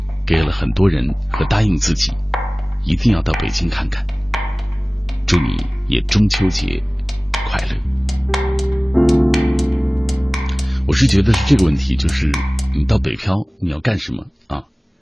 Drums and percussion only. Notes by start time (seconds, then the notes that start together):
0.09 closed hi-hat
0.34 finger snap
0.59 closed hi-hat
1.09 closed hi-hat
1.34 finger snap
1.59 closed hi-hat
2.09 closed hi-hat
2.34 finger snap
2.59 closed hi-hat
3.09 closed hi-hat
3.34 finger snap
3.59 closed hi-hat
4.09 closed hi-hat
4.34 finger snap
4.59 closed hi-hat
5.09 closed hi-hat
5.34 finger snap
5.59 closed hi-hat
6.09 closed hi-hat
6.34 finger snap
6.59 closed hi-hat
7.09 closed hi-hat
7.34 finger snap
7.59 closed hi-hat
8.09 closed hi-hat
8.34 finger snap
8.59 closed hi-hat
9.09 closed hi-hat
9.34 finger snap
9.59 closed hi-hat
10.09 closed hi-hat
10.34 finger snap
10.59 closed hi-hat
11.09 closed hi-hat
11.34 finger snap
11.59 closed hi-hat
12.09 closed hi-hat
12.34 finger snap
12.59 closed hi-hat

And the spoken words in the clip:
给了很多人和答应自己，一定要到北京看看。祝你也中秋节快乐。我是觉得是这个问题，就是你到北漂你要干什么啊？